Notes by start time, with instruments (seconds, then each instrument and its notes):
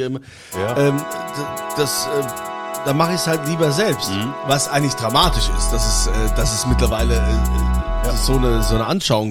0.52 accordion G#3 E4 F#4 B4, cabasa
0.68 cabasa
0.98 cabasa
1.11 cabasa
1.28 cabasa
1.57 cabasa
1.70 cabasa
1.87 cabasa
1.90 cabasa
1.93 cabasa
1.97 cabasa
2.03 cabasa
2.07 cabasa
2.12 cabasa
2.16 cabasa
2.22 cabasa
2.29 cabasa
2.37 cabasa
2.45 cabasa
2.74 cabasa
2.88 cabasa
3.04 cabasa
3.33 cabasa
3.46 cabasa
3.63 cabasa
3.92 cabasa
4.05 cabasa
4.22 cabasa
4.51 cabasa
4.64 cabasa
4.81 cabasa
5.10 cabasa
5.22 sub bass E1, cabasa
5.39 cabasa
5.69 cabasa
5.82 cabasa
5.98 cabasa
6.27 cabasa
6.40 cabasa
6.57 cabasa
6.69 sub bass B1
6.86 cabasa
6.99 sub bass B1, cabasa
7.16 cabasa
7.45 cabasa
7.58 cabasa
7.74 cabasa
7.87 sub bass E1
8.04 cabasa
8.17 cabasa
8.33 cabasa
8.63 cabasa